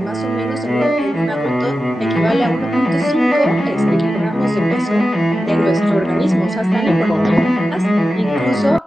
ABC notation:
X:1
M:3/4
L:1/16
Q:1/4=105
K:A
V:1 name="Cello" clef=bass
A,,4 B,, D C E, D, B,, C, B,, | A,, E, C E, A,, B, E, D B, D E, C | C,, E, A, E, C,, G, E, B, G, B, E, A, | E,, E, G, E, E,, F, E, A, F, A, E, G, |
G,, E, B, E, F, G, E, F, D, B,, G,, E,, |]